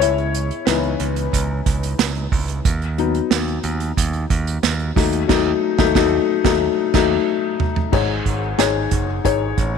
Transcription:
Already playing: C#2
0.00 E4 C#5, closed hi-hat
0.18 closed hi-hat
0.35 closed hi-hat
0.51 closed hi-hat
0.65 C#2 E3 B3 D#4 E4 B4, snare, closed hi-hat
0.83 closed hi-hat
1.00 C#2, closed hi-hat
1.16 closed hi-hat
1.33 C#2, kick, closed hi-hat
1.66 C#2, kick, closed hi-hat
1.83 closed hi-hat
1.99 C#2, snare, closed hi-hat
2.15 closed hi-hat
2.32 C#2, kick, open hi-hat
2.48 closed hi-hat
2.65 D#2, kick, closed hi-hat
2.82 closed hi-hat
2.98 F#3 B3 D#4, closed hi-hat
3.15 closed hi-hat
3.31 D#2, snare, closed hi-hat
3.48 closed hi-hat
3.64 D#2, closed hi-hat
3.80 closed hi-hat
3.97 D#2, kick, closed hi-hat
4.13 closed hi-hat
4.30 D#2, kick, closed hi-hat
4.47 closed hi-hat
4.63 D#2, snare, closed hi-hat
4.79 closed hi-hat
4.96 D#2 F#3 A3 D#4, kick, snare, open hi-hat
5.13 closed hi-hat
5.28 D#2 F#3 A3 D#4, kick, snare, crash
5.78 D#2 F#3 A3 D#4, kick, snare
5.94 D#2 F#3 A3 D#4, kick, snare
6.44 D#2 F#3 A3 D#4, kick, snare
6.93 D#2 F#3 A3 D#4, kick, snare, crash
7.60 floor tom
7.76 floor tom
7.92 G#1 G#2 D#4 G#4 C#5, kick, crash
8.26 G#1, kick, closed hi-hat
8.58 G#1 D#4 G#4 C#5, snare, closed hi-hat
8.91 F#1, kick, closed hi-hat
9.24 G#1 D#4 G#4 C#5, kick, closed hi-hat
9.58 A1, kick, closed hi-hat

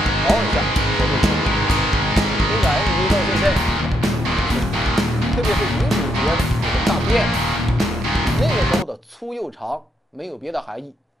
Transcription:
Already playing: G#2 D#3 G#3 D#4 A#4 B4
0.06 G#1, kick
0.29 G#2, kick, snare, crash
0.51 G#1 G#2 D#3 G#3, kick
0.76 G#1, kick, crash
1.00 G#1, kick
1.21 D#2 G#2 D#3 G#3, kick, snare, crash
1.45 G#1 D#3 G#3, kick
1.49 G#2
1.66 G#1 G#2 D#3 G#3, kick
1.71 crash
1.93 G#1, kick
2.16 G#1, kick, snare, crash
2.38 G#1 G#2 D#3 G#3, kick
2.63 G#1, kick, crash
2.87 G#1, kick
3.06 G#1 G#2 D#3 G#3, kick
3.11 snare, crash
3.31 G#1 G#2 D#3 G#3, snare
3.46 floor tom
3.56 D#1 D#2 A#2 D#3, kick, open hi-hat
3.68 kick
3.79 D#1 D#2 A#2
3.92 kick
4.03 D#1 D#2 A#2, snare, open hi-hat
4.25 D#1 D#2 A#2 D#3
4.39 kick
4.50 D#1 D#2 A#2, kick, open hi-hat
4.62 kick
4.73 D#2 A#2 D#3
4.86 kick
4.96 D#1 D#2 A#2, snare, open hi-hat
5.22 D#2 A#2
5.33 kick
5.43 D#1 D#2 A#2 D#3, kick, open hi-hat
5.57 kick
5.69 D#1 D#2 A#2
5.80 kick
5.91 D#1 D#2 A#2, snare, open hi-hat
6.15 D#2 A#2 D#3
6.28 kick
6.39 D#1 D#2 A#2, kick, open hi-hat
6.51 kick
6.62 D#1 D#2 A#2 D#3
6.75 kick
6.86 D#1 D#2 A#2, snare, open hi-hat
7.09 A#1 A#2 F3 A#3, kick
7.32 D#1 D#2 A#2 D#3, open hi-hat
7.56 D#1 D#2 A#2
7.68 kick
7.80 D#1 D#2 A#2, snare, open hi-hat
8.04 D#1 D#2 A#2 D#3
8.15 kick
8.26 D#1 D#2 A#2, kick, open hi-hat
8.39 kick
8.49 D#2 A#2 D#3
8.62 kick
8.72 D#1 D#2 A#2, snare, open hi-hat

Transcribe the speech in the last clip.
嗷一下火遍全国。那个 MV 到现在我还记忆犹新 啊，特别是女主角的那个大辫子，那个时候的粗又长没有别的含义，